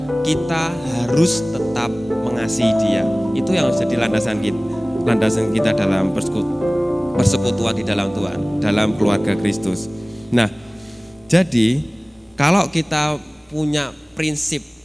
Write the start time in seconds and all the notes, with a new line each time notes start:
Already playing: D3 C4 C5
0.09 D4 B4
0.34 F3
0.59 D4
0.84 C4
1.09 A2 B4
1.36 E3
1.59 C4 A4
1.86 A3
2.10 C4 A4
2.37 E3
2.61 A2 E5
2.76 E4
2.88 C4
3.00 G3
3.25 E4
3.38 C4
3.49 G3
3.62 E3 D5
3.76 E4
3.88 C4
4.00 G3
4.11 A2 C5
4.24 E4
4.36 C4
4.47 F3
4.73 E4
4.84 C4
4.95 F3
5.07 A3 A4
5.20 E4
5.34 C4
5.47 F3
5.58 D3 D5
5.72 F4
5.84 D4
5.98 C4
6.24 F4
6.37 D4
6.49 C4
6.61 F3 C5
6.75 F4
6.88 D4
7.02 C4
7.15 G2 B4
7.31 D4
7.44 B3
7.59 F3
7.89 D4
8.03 B3
8.18 F3
8.36 D3
8.52 D4
8.68 B3
8.84 F3
9.01 A2 E3 C4 E4 G4 A4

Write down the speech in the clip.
kita harus tetap mengasihi dia. Itu yang jadi landasan kita, landasan kita dalam persekutuan di dalam Tuhan, dalam keluarga Kristus. Nah, jadi kalau kita punya prinsip